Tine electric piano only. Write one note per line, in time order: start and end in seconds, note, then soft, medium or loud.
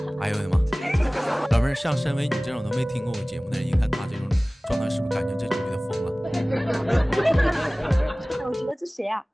0.00 1.52 D3 medium
0.00 1.53 F#3 soft
0.00 1.53 C4 medium
0.00 0.27 A4 medium
0.00 1.53 B4 loud
0.00 1.51 D5 loud
1.44 1.51 C#5 medium
1.51 1.88 D5 loud
1.91 3.08 B2 medium
1.91 3.07 C3 medium
1.91 3.08 E3 soft
1.91 2.28 C5 medium
2.31 2.68 C5 medium
2.71 3.47 B4 medium
3.51 3.87 C3 soft
3.51 3.88 E3 soft
3.51 3.88 B3 soft
4.64 4.71 E5 medium
4.71 5.26 A2 medium
4.71 5.27 F#3 soft
4.71 5.27 C4 medium
4.71 5.12 D5 loud
5.11 5.49 B4 loud
5.50 5.88 B4 medium
5.91 6.67 A4 medium
6.32 6.68 A2 medium
6.32 6.68 F#3 soft
6.32 6.68 C4 medium
7.91 8.32 C5 loud
8.30 8.51 B4 medium
8.52 8.71 A4 medium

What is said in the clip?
哎呦我的妈！老妹儿，像身为你这种都没听过我节目的人，一看他这种状态，是不是感觉这女的疯了？我觉得这谁啊？